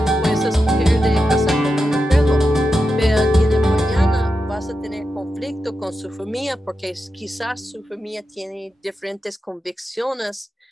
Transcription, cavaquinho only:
0.07 0.23 A#4 medium
0.07 0.23 D5 medium
0.07 0.22 G5 medium
0.24 0.39 G4 soft
0.24 0.39 A4 soft
0.24 0.39 C#5 soft
0.24 0.38 G5 medium
0.39 0.52 A4 soft
0.39 0.53 C#5 soft
0.39 0.53 G5 soft
0.54 muted cavaquinho stroke soft
0.67 0.99 A4 medium
0.67 0.99 C#5 medium
0.67 0.98 G5 medium
1.02 1.14 A4 soft
1.02 1.15 C#5 soft
1.02 1.15 G5 soft
1.14 1.30 G4 medium
1.14 1.29 A4 medium
1.14 1.29 C#5 medium
1.14 1.28 G5 medium
1.29 1.46 A4 medium
1.29 1.46 C#5 medium
1.29 1.45 G5 medium
1.47 1.62 D4 medium
1.47 1.62 G4 medium
1.47 1.63 C5 medium
1.47 1.62 D5 medium
1.64 1.77 G4 soft
1.64 1.77 C5 soft
1.64 1.77 D5 soft
1.91 2.23 G4 soft
1.91 2.23 C5 medium
1.91 2.23 D5 medium
2.25 2.39 G4 soft
2.25 2.40 C5 soft
2.25 2.40 D5 soft
2.40 2.55 D4 soft
2.40 2.55 G4 soft
2.40 2.54 C5 soft
2.40 2.53 D5 soft
2.54 2.71 G4 medium
2.54 2.70 C5 medium
2.54 2.70 D5 medium
2.71 2.86 D4 soft
2.71 2.86 G4 soft
2.71 2.87 C5 soft
2.71 2.87 D5 soft
2.88 3.01 G4 soft
2.88 3.01 C5 soft
2.88 3.02 D5 soft
3.02 muted cavaquinho stroke soft
3.16 3.48 G4 soft
3.16 3.47 C5 medium
3.16 3.47 D5 medium
3.50 3.62 G4 soft
3.50 3.63 C5 soft
3.50 3.63 D5 soft
3.63 3.78 D4 medium
3.63 3.78 G4 medium
3.63 3.77 C5 medium
3.63 3.77 D5 medium
3.78 3.94 G4 medium
3.78 3.94 C5 medium
3.78 3.93 D5 medium
3.95 7.60 F4 medium
3.95 7.61 A#4 medium
3.95 7.62 D5 medium
3.95 7.62 G5 medium

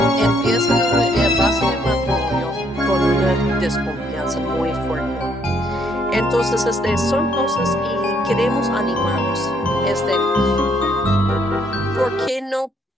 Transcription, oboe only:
0.20 0.28 F5 medium
0.67 0.75 F5 medium
0.90 0.98 F5 medium
1.38 1.46 G5 soft
1.60 1.69 G5 medium
2.07 2.16 G5 medium
2.29 2.38 G5 medium
2.78 2.86 F5 soft
3.00 3.09 F5 soft
3.51 3.59 F5 soft
3.74 3.83 F5 soft
4.22 4.31 E5 soft
4.49 4.57 E5 soft
4.72 4.83 E5 soft
4.97 5.08 F5 soft
5.20 5.31 G5 soft
5.44 6.82 F5 soft
6.88 9.63 C#5 medium
9.65 11.01 C5 medium
11.29 11.37 A#4 soft
11.50 11.58 A#4 soft
11.95 12.04 A#4 soft
12.18 12.26 A#4 soft

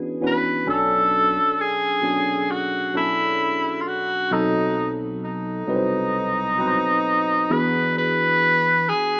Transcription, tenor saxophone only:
0.27 0.67 B4 medium
0.70 1.62 A4 loud
1.61 2.53 G#4 medium
2.51 2.96 F#4 medium
2.97 3.82 E4 medium
3.81 3.89 F4 medium
3.87 4.34 F#4 medium
4.32 4.98 D#4 medium
5.25 7.54 D#4 medium
7.52 7.96 B4 medium
7.98 8.90 B4 loud
8.89 9.19 G#4 medium

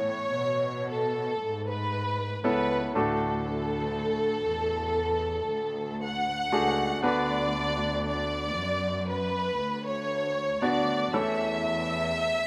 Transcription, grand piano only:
0.00 0.33 A2 soft
0.00 0.33 E3 soft
0.00 0.78 B3 medium
0.00 0.79 C#4 soft
0.00 0.79 E4 soft
0.00 0.79 A4 medium
2.44 2.92 B3 medium
2.44 2.93 C#4 soft
2.44 2.93 E4 soft
2.44 2.93 A4 medium
2.95 4.45 A2 soft
2.95 4.89 A3 medium
2.95 4.89 D4 soft
2.95 4.90 F#4 soft
2.95 4.90 A4 medium
6.52 7.01 A3 medium
6.52 7.01 D4 medium
6.52 7.01 F#4 medium
6.52 7.01 G#4 medium
7.03 8.53 D3 soft
7.03 8.98 B3 medium
7.03 8.98 D4 medium
7.03 8.98 F#4 soft
7.03 8.98 B4 medium
10.62 11.11 B3 medium
10.62 11.11 D4 soft
10.62 11.11 F#4 medium
10.62 11.11 D5 medium
11.13 12.46 E3 soft
11.13 12.46 A3 soft
11.13 12.46 C#4 soft
11.13 12.46 E4 soft
11.13 12.46 A4 medium

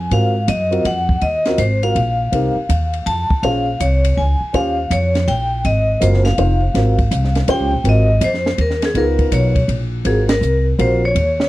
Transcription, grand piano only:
0.12 0.33 C4 medium
0.12 0.33 F4 soft
0.12 0.33 F#4 soft
0.12 0.33 A#4 medium
0.71 0.83 C4 medium
0.71 0.83 F4 medium
0.71 0.84 F#4 medium
0.71 0.84 A#4 medium
1.47 1.58 C4 medium
1.47 1.58 F4 medium
1.47 1.58 F#4 medium
1.47 1.58 A#4 medium
1.83 1.94 C4 medium
1.83 1.95 F4 medium
1.83 1.95 F#4 medium
1.83 1.95 A#4 medium
2.32 2.54 C4 medium
2.32 2.54 D#4 soft
2.32 2.54 G4 soft
2.32 2.55 A#4 medium
3.43 3.65 C#4 medium
3.43 3.65 F4 soft
3.43 3.65 G#4 soft
3.43 3.65 C5 medium
4.53 4.75 C#4 medium
4.53 4.75 F4 soft
4.53 4.76 G4 soft
4.53 4.76 C5 medium
6.00 6.22 C4 medium
6.00 6.22 F4 medium
6.00 6.23 F#4 medium
6.00 6.23 A#4 medium
6.38 6.59 C4 medium
6.38 6.59 D#4 medium
6.38 6.60 F4 soft
6.38 6.60 C5 medium
6.75 6.96 C4 medium
6.75 6.97 F4 soft
6.75 6.97 F#4 soft
6.75 6.97 A#4 medium
7.48 7.70 C#4 medium
7.48 7.70 F4 medium
7.48 7.70 G4 medium
7.48 7.70 C5 medium
7.85 8.07 C4 medium
7.85 8.07 F4 medium
7.85 8.07 F#4 medium
7.85 8.07 A#4 medium
8.95 9.51 B3 medium
8.95 9.51 D#4 medium
8.95 9.51 F4 medium
8.95 9.51 A#4 medium
10.05 10.27 C4 medium
10.05 10.27 F4 soft
10.05 10.27 F#4 soft
10.05 10.27 A#4 medium
10.78 11.00 C4 medium
10.78 11.00 F4 medium
10.78 11.00 F#4 medium
10.78 11.00 A#4 medium

